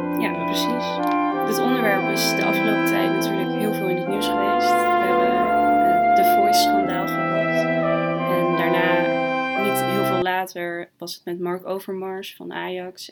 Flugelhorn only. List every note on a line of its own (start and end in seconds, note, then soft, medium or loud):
0.00 0.97 B4 loud
0.98 1.33 F4 medium
1.32 2.03 G4 loud
2.02 3.73 E4 loud
4.07 5.46 F4 loud
5.45 6.81 F5 loud
6.82 7.84 E5 loud
7.83 8.18 D5 loud
8.18 8.55 C5 medium
8.53 8.87 B4 medium
8.88 9.57 C5 loud
9.56 10.22 E5 loud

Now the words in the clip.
Ja, Ja. precies. Dit onderwerp is de afgelopen tijd natuurlijk heel veel in het nieuws geweest. We hebben eh, de Voice-schandaal gehad. En daarna niet heel veel later was het met Mark Overmars van Ajax.